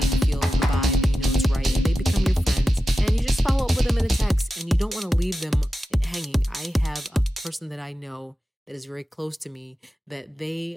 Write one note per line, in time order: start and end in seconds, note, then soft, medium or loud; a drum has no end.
0.00 0.07 F1 loud
0.00 1.05 C4 medium
0.00 open hi-hat loud
0.00 shekere loud
0.12 0.18 F1 medium
0.12 closed hi-hat soft
0.12 shekere soft
0.22 kick loud
0.22 closed hi-hat medium
0.22 shekere medium
0.32 0.38 F1 medium
0.32 closed hi-hat medium
0.42 0.48 F2 loud
0.42 clap medium
0.42 open hi-hat loud
0.42 shekere medium
0.53 0.58 F1 loud
0.53 closed hi-hat soft
0.53 shekere soft
0.62 kick loud
0.62 clap loud
0.62 closed hi-hat medium
0.62 shekere medium
0.73 0.79 F2 medium
0.73 closed hi-hat soft
0.83 0.89 C2 loud
0.83 open hi-hat loud
0.83 shekere loud
0.94 0.99 F1 medium
0.94 closed hi-hat soft
0.94 shekere soft
1.04 kick loud
1.04 closed hi-hat medium
1.04 shekere medium
1.14 1.20 F1 medium
1.14 closed hi-hat soft
1.23 1.30 F1 loud
1.23 open hi-hat loud
1.23 shekere medium
1.34 1.40 G1 medium
1.34 closed hi-hat soft
1.34 shekere soft
1.45 kick loud
1.45 closed hi-hat medium
1.45 shekere soft
1.55 1.60 F1 medium
1.55 closed hi-hat medium
1.65 1.71 F1 loud
1.65 open hi-hat loud
1.65 shekere medium
1.75 1.81 F1 medium
1.75 closed hi-hat medium
1.75 shekere soft
1.85 kick loud
1.85 closed hi-hat medium
1.85 shekere soft
1.96 2.01 F1 medium
1.96 closed hi-hat soft
2.06 2.11 F2 loud
2.06 open hi-hat loud
2.06 shekere medium
2.16 2.22 F1 loud
2.16 closed hi-hat soft
2.16 shekere soft
2.26 kick loud
2.26 closed hi-hat medium
2.26 shekere medium
2.36 2.42 F2 medium
2.36 closed hi-hat medium
2.47 2.52 C2 loud
2.47 open hi-hat loud
2.47 shekere medium
2.57 2.62 F1 medium
2.57 closed hi-hat soft
2.57 shekere soft
2.67 kick loud
2.67 closed hi-hat medium
2.67 shekere medium
2.77 2.83 F1 medium
2.77 closed hi-hat medium
2.87 2.93 F1 loud
2.87 open hi-hat loud
2.87 shekere medium
2.98 3.03 G1 medium
2.98 closed hi-hat soft
2.98 shekere soft
3.07 kick loud
3.07 closed hi-hat medium
3.07 shekere soft
3.18 3.24 F1 medium
3.18 closed hi-hat medium
3.28 3.34 F1 loud
3.28 open hi-hat medium
3.28 shekere medium
3.38 3.44 F1 medium
3.38 closed hi-hat soft
3.38 shekere soft
3.49 kick loud
3.49 closed hi-hat medium
3.49 shekere medium
3.59 3.64 F1 medium
3.59 closed hi-hat medium
3.69 3.75 F2 loud
3.69 open hi-hat loud
3.69 shekere medium
3.79 3.85 F1 loud
3.79 closed hi-hat medium
3.79 shekere soft
3.89 kick loud
3.89 closed hi-hat medium
3.89 shekere medium
4.00 4.05 F2 medium
4.00 closed hi-hat medium
4.10 4.15 C2 loud
4.10 open hi-hat loud
4.10 shekere medium
4.20 4.26 F1 medium
4.20 closed hi-hat soft
4.20 shekere soft
4.30 kick loud
4.30 closed hi-hat medium
4.40 closed hi-hat medium
4.51 open hi-hat loud
4.61 closed hi-hat medium
4.71 kick loud
4.71 closed hi-hat medium
4.81 closed hi-hat medium
4.92 open hi-hat loud
5.02 closed hi-hat medium
5.12 kick loud
5.12 closed hi-hat loud
5.22 closed hi-hat medium
5.32 open hi-hat loud
5.42 closed hi-hat medium
5.53 kick loud
5.53 closed hi-hat loud
5.63 closed hi-hat medium
5.73 open hi-hat loud
5.83 closed hi-hat soft
5.94 kick loud
5.94 closed hi-hat loud
6.04 closed hi-hat medium
6.14 open hi-hat loud
6.24 closed hi-hat medium
6.34 kick loud
6.34 closed hi-hat medium
6.45 closed hi-hat medium
6.55 open hi-hat loud
6.65 closed hi-hat medium
6.75 kick loud
6.75 closed hi-hat loud
6.85 closed hi-hat medium
6.96 open hi-hat loud
7.06 closed hi-hat medium
7.16 kick loud
7.16 closed hi-hat loud
7.26 closed hi-hat medium
7.36 open hi-hat medium
7.47 closed hi-hat medium